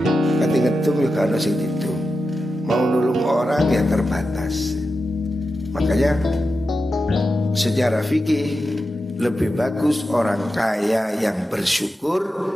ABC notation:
X:1
M:4/4
L:1/16
Q:"Swing 16ths" 1/4=68
K:G#m
V:1 name="Nylon-string guitar"
[D,F]2 C8- C2 [A,CF]2 A,2 | z16 | z16 |]
V:2 name="FM electric piano"
z16 | z12 [B,E]2 [CF] [DG]- | [DG] z12 z3 |]
V:3 name="FM electric piano"
[F,A,CD]16 | [C,,E,G,B,D]8- [C,,E,G,B,D]2 [C,,E,G,B,D]6 | [G,,F,A,B,D]16 |]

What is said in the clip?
Kati ngedum ya karena sing itu. Mau nulung orang ya terbatas. Makanya secara fikih lebih bagus orang kaya yang bersyukur